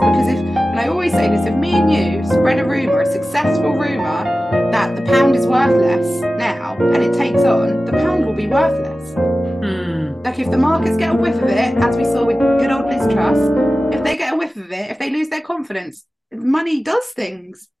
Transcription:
\new Staff \with { instrumentName = "Upright piano" } { \time 4/4 \key f \dorian \tempo 4 = 104 << { aes''4 g''4 f''4 aes''4 | \key bes \minor c''4 des''4 ees''4 a''8 f''8 | ees''4 des''4 c''4 ees''4 | bes'4 des''4 ees''4 des''4 |
c''2~ c''8 a8 bes8 c'8 | bes4 des'4 a8 d'8 c'4 | } \\ { <f, aes c' ees'>2 <f, aes c' ees'>4 <f, aes c' ees'>4 | <a, f c' ees'>2 <a, f c' ees'>2 | <bes, f bes f'>4 <bes, f bes f'>4 <a, f c' f'>2 | <bes, f des' f'>4 <bes, f des' f'>4 <ees, ees c' ges'>2 |
<f, bes c' f'>2 <f, a c' f'>2 | \tuplet 3/2 { bes,,8 <des' bes' f''>8 <des' bes' f''>8 <bes' f''>8 <des' bes' f''>8 <des' bes' f''>8 c,8 <ees' a' ees''>8 <ees' a' ees''>8 <ees' a' ees''>8 <ees' a' ees''>8 <ees' a' ees''>8 } | } >> }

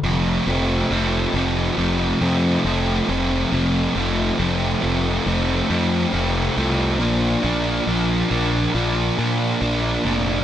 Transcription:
<<
  \new Staff \with { instrumentName = "Distorted electric guitar" } { \clef bass \time 4/4 \key f \major \tempo 4 = 69 <f, c f a c'>8 <f, c f a c'>8 <f, c f a c'>8 <f, c f a c'>8 <f, c f a c'>8 <f, c f a c'>8 <f, c f a c'>8 <f, c f a c'>8 | <f, c f a c'>8 <f, c f a c'>8 <f, c f a c'>8 <f, c f a c'>8 <f, c f a c'>8 <f, c f a c'>8 <f, c f a c'>8 <f, c f a c'>8 | <bes, f bes d'>8 <bes, f bes d'>8 <bes, f bes d'>8 <bes, f bes d'>8 <bes, f bes d'>8 <bes, f bes d'>8 <bes, f bes d'>8 <bes, f bes d'>8 | }
  \new Staff \with { instrumentName = "Fingered electric bass" } { \clef bass \time 4/4 \key f \major f,,8 f,,8 f,,8 f,,8 f,,8 f,8 f,,8 f,,8 | f,,8 f,,8 f,,8 f,,8 f,,8 f,8 f,,8 c,8 | bes,,8 bes,,8 bes,,8 bes,,8 bes,,8 bes,8 bes,,8 f,,8 | }
>>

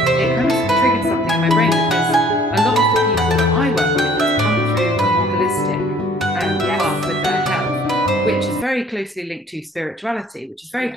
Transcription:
<<
  \new Staff \with { instrumentName = "Mandolin" } { \time 6/8 \key g \major \tempo 4. = 97 c''4 a'8 b'4~ b'32 r16. | gis''8 b''8 gis''8 fis''8 gis''8 r8 | a''8 b''8 g''8 fis''16. a''32 g''8 r8 | fis''8 g''8 e''8 d''4 c''8 |
b'2 r4 | fis''8 g''8 e''8 d''8 e''8 fis''8 | d''4 b'8 c''4~ c''32 r16. | }
  \new Staff \with { instrumentName = "Nylon-string guitar" } { \time 6/8 \key g \major c8 <b c' e'>8 <b c' e'>8 g,8 <b c' e'>8 <b c' e'>8 | e8 <d' e' gis'>8 <d' e' gis'>8 b,8 <d' e' gis'>8 <d' e' gis'>8 | a,8 <b c' a'>8 <b c' a'>8 e,8 <b c' a'>8 <b c' a'>8 | d8 <c' d' fis'>8 <c' d' fis'>8 a,8 <c' d' fis'>8 <c' d' fis'>8 |
g,8 <g b fis'>8 <g b fis'>8 d8 <g b fis'>8 <g b fis'>8 | g,8 <g b fis'>8 <g b fis'>8 d8 <g b fis'>8 <g b fis'>8 | c8 <c' d' ees'>8 <c' d' ees'>8 g,8 <c' d' ees'>8 <c' d' ees'>8 | }
>>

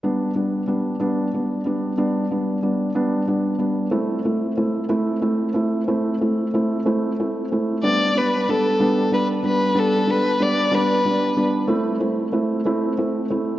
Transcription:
<<
  \new Staff \with { instrumentName = "Violin" } { \time 6/8 \key g \major \tempo 4. = 62 r2. | r2. | r2. | r2. |
d''8 b'8 a'4 b'8 b'8 | a'8 b'8 d''8 b'4 r8 | r2. | }
  \new Staff \with { instrumentName = "Felt piano" } { \time 6/8 \key g \major <g b d'>8 <g b d'>8 <g b d'>8 <g b d'>8 <g b d'>8 <g b d'>8 | <g b d'>8 <g b d'>8 <g b d'>8 <g b d'>8 <g b d'>8 <g b d'>8 | <a c' e'>8 <a c' e'>8 <a c' e'>8 <a c' e'>8 <a c' e'>8 <a c' e'>8 | <a c' e'>8 <a c' e'>8 <a c' e'>8 <a c' e'>8 <a c' e'>8 <a c' e'>8 |
<g b d'>8 <g b d'>8 <g b d'>8 <g b d'>8 <g b d'>8 <g b d'>8 | <g b d'>8 <g b d'>8 <g b d'>8 <g b d'>8 <g b d'>8 <g b d'>8 | <a c' e'>8 <a c' e'>8 <a c' e'>8 <a c' e'>8 <a c' e'>8 <a c' e'>8 | }
>>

